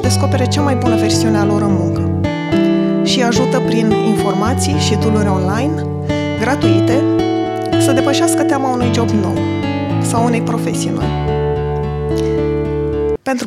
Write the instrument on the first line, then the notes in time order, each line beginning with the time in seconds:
steel-string acoustic guitar
0.04 G2 F#4
0.32 D3
0.59 B3
0.86 E4
1.13 D3
1.43 B3
1.69 G2
1.97 F#2
2.24 E3 D4
2.52 G3 E4
3.10 E4
3.36 E3 A4
3.65 E4
3.91 G4
4.19 F#4
4.46 F#2
4.73 D3
5.01 D4
5.28 F#4
5.55 F#2
6.09 D4
6.38 D3
6.63 A2 E4
6.92 A3
7.19 F#4
7.46 E4
7.72 A2 E4
7.99 F#4
8.55 E4
8.80 G2 D3 B3 E4
9.08 D3
9.36 D4
9.63 C#4
9.89 A2 E3 B3
10.17 E3
10.46 B3
10.73 C#4
11.00 D2 D3 A3 D4 F#4
11.28 A3
11.56 D3
11.83 A3
12.11 E4
12.38 D4
12.65 A3
12.93 D3